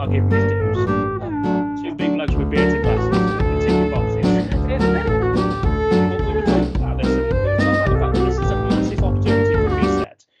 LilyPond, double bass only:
\new Staff \with { instrumentName = "Double bass" } { \clef bass \time 2/4 \tempo 4 = 107 g,,4 a,,8 r8 | r2 | d,4 a,,8 r8 | d,4 a,,8 r8 |
d,4 a,,8 r8 | d,8 fis,8 d,8 c,8 | c,4 g,8 r8 | c,4 a,,8 r8 |
g,,4 d,8 r8 | }